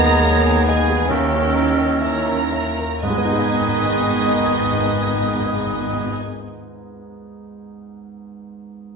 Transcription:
Already playing: D#2 D#3 G#3 B3 D#4 G#4 A#4 D#5 A#5 D#6
0.06 B4
0.24 C#5 D#5
0.46 G#5
0.65 G#4 B4 D#5 G#5
0.90 G#4
1.08 D#2 D#3 E3 C#4 E4 G4 A#4 G5 E6
1.34 C#4
1.53 A#4 D#5
1.77 C#5
1.99 C#4 E4 A#4 C#5 E5
2.03 A#5
2.27 A#5
2.52 E5
2.79 A#4
3.02 G#1 G#2 D#3 B3 D#4 B4 D#5 G#5 D#6
3.08 G#2 G#3
3.15 G#2 B3
3.21 G#2 D#4
3.28 G#2 G#4
3.35 G#2
3.39 G#2 D#5
3.47 G#2
3.54 G#2
3.61 G#2
3.67 G#2
3.74 G#2
3.81 G#2
3.87 G#2
3.94 G#2
4.00 G#2
4.07 G#2
4.13 G#2
4.20 G#2
4.27 G#2
4.34 G#2
4.40 G#2
4.46 G#2
4.53 G#2
4.60 G#2
4.66 G#2
4.72 G#2
4.79 G#2
4.86 G#2
4.92 G#2
4.99 G#2
5.06 G#2
5.13 G#2
5.20 G#2
5.26 G#2
5.33 G#2
5.40 G#2
5.46 G#2
5.53 G#2
5.60 G#2
5.66 G#2
5.73 G#2
5.80 G#2
5.87 G#2
5.93 G#2
6.00 G#2
6.06 G#2

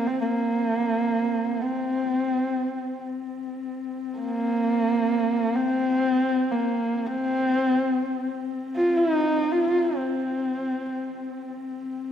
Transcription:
Already playing: C4
0.08 C4
0.22 A#3
1.61 C4
2.35 C4
4.19 A#3
5.56 C4
6.52 A#3
6.65 C4
7.07 C4
8.77 F4
8.97 D#4
9.52 F4
9.96 C4
10.94 C4

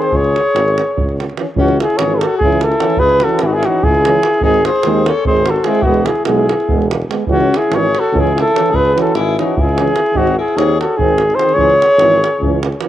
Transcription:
Already playing: C4 G#4
0.00 C5, davul high
0.12 C#2 G#4, davul low
0.16 C#5
0.24 davul high
0.36 davul high
0.54 G#1, davul high
0.68 davul high
0.78 davul high
0.97 C#2, davul low
1.09 davul high
1.20 davul high
1.29 davul high
1.37 E3 C#4, davul high
1.56 C#2 E3 C#4 F#4, davul low
1.68 davul high
1.80 E4 G#4, davul high
1.90 davul high
1.97 G#1 E3 C#4 G#4 C#5, davul high
2.15 G#4 A4 B4
2.21 F#4, davul high
2.38 G#4, davul low
2.42 C#2 E3 C#4 E4
2.52 davul high
2.61 A4, davul high
2.66 E4
2.72 davul high
2.80 E3 C#4, davul high
2.90 davul high
2.97 C#2 G#4 B4, davul low
3.09 davul high
3.20 E3 C#4 F#4 A4, davul high
3.29 davul high
3.39 G#1 E4 G#4, davul high
3.46 D#4 F#4
3.53 E4 G#4
3.63 E3 C#4 F#4, davul high
3.68 D#4
3.83 C#2 E4 G#4, davul low
3.95 davul high
4.05 E3 C#4, davul high
4.23 davul high
4.34 davul high
4.41 G#1 G#3 C4 D#4 G#4, davul low
4.54 davul high
4.65 G#4 C5, davul high
4.76 davul high
4.83 D#2 G#3 C4, davul high
5.06 A4 C#5, davul high
5.25 G#1 G#3 C4 G#4 C5, davul low
5.37 davul high
5.46 F#4, davul high
5.50 A4
5.56 davul high
5.64 G#3 C4 E4 G#4, davul high
5.75 davul high
5.82 E1 B3 F#4, davul low
5.86 G#3 B3
5.94 davul high
6.06 E4 G#4, davul high
6.15 davul high
6.25 B1 G#3 B3 G#4, davul high
6.30 E4
6.49 davul high
6.60 davul high
6.69 E1 G#3 B3, davul low
6.82 davul high
6.91 davul high
7.02 davul high
7.10 G#3 B3, davul high
7.27 C#2 E3 C#4, davul low
7.31 F#4
7.40 davul high
7.54 E4 G#4, davul high
7.62 davul high
7.70 G#1 E3 C#4, davul high
7.75 G#4 C#5
7.95 davul high
8.00 F#4 A4
8.13 C#2 E3 C#4, davul low
8.17 E4 G#4
8.27 davul high
8.35 E4, davul high
8.41 A4
8.48 davul high
8.53 E3 C#4, davul high
8.66 davul high
8.71 C#2 G#4, davul low
8.75 B4
8.85 davul high
8.95 E3 C#4 F#4, davul high
9.01 A4
9.07 davul high
9.14 G#1 E4 G#4, davul high
9.38 E3 C#4 D#4, davul high
9.43 F#4
9.57 C#2 E4 G#4, davul low
9.69 davul high
9.78 E3 C#4, davul high
9.88 davul high
9.96 davul high
10.06 davul high
10.13 G#1 D#3 C4 D#4, davul low
10.17 F#4
10.27 davul high
10.38 E4 G#4
10.48 davul high
10.56 D#2 D#3 C4 G#4 C#5, davul high
10.80 F#4 A4, davul high
10.97 G#1 D#3 C4 D#4 G#4, davul low
11.08 davul high
11.18 davul high
11.30 davul high
11.35 D#3 C4 G#4 C5
11.39 davul high
11.49 davul high
11.54 C#2 E3 C#4 C#5, davul low
11.58 G#4
11.70 davul high
11.82 davul high
11.91 davul high
11.97 G#1 E3 C#4, davul high
12.12 davul high
12.24 davul high
12.40 C#2 E3 C#4, davul low
12.63 davul high
12.72 davul high
12.81 E3 C#4, davul high

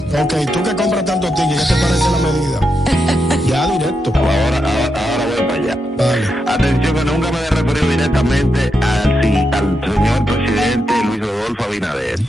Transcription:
Already playing: C#2 D#5
0.16 G#1 C#4 D#4 E4 G#4 F#5
0.47 F#1 A#3 C#4 F#4 G#4
0.79 E5
1.09 F#5
1.33 G#5
1.40 F#5
1.69 B1 C#4 D#4 F#4 A#4
2.01 A#5
2.17 C#4 D#4 F#4 A#4
2.61 F#1 C#4 D#4 F#4 A#4 G#5
2.92 E2 B3 E4 F#4 G#4
3.54 F#5
3.62 G#5
3.70 F#5
3.84 B3 E4 F#4 G#4
4.14 C#2 C#4 E4 G#4 E5
4.62 C#4 D#4 E4 G#4
4.77 D#5
5.06 G#1 C#4 D#4 E4 G#4
5.37 F#1 A#3 C#4 F#4 G#4 C#5
5.99 C#5
6.29 A#3 C#4 F#4 G#4
6.46 F#5
6.59 B1 C#4 D#4 F#4 A#4
7.07 C#4 D#4 F#4 A#4
7.51 A#1 C#4 D#4 F#4 A#4
7.82 E2 B3 E4 F#4 G#4
8.13 C#2
8.29 B1
8.43 B1
8.74 B1 B3 E4 F#4 G#4
9.04 C#2 C#4 E4 G#4 E5
9.35 F#5
9.52 C#4 D#4 E4 G#4
9.96 G#1 C#4 D#4 E4 G#4 G#5
10.27 F#1 A#3 C#4 F#4 G#4
10.58 F#5
10.88 A#5

